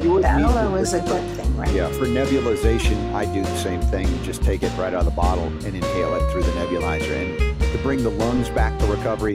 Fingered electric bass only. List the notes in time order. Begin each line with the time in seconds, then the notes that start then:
Already playing: D#2
0.36 C2
0.47 C#2
0.85 G#1
1.06 G#1
1.45 C#3
1.66 C#2
2.03 D#2
2.63 A1
2.84 A#1
3.23 F2
3.44 F2
3.82 A#2
4.04 A#1
4.42 C2
4.63 A#1
5.01 C#2
5.12 D2
5.22 D#2
5.61 A#1
5.82 A#1
6.20 D#3
6.61 muted fingered electric bass stroke
6.80 D#2
7.39 D2
7.60 D#2
7.99 A#1
8.20 A#1
8.58 D#3
8.80 A#2
9.18 A#1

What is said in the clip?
the aloe is a good thing, right? Yeah. For nebulization, I do the same thing. You just take it right out of the bottle and inhale it through the nebulizer. And to bring the lungs back to recovery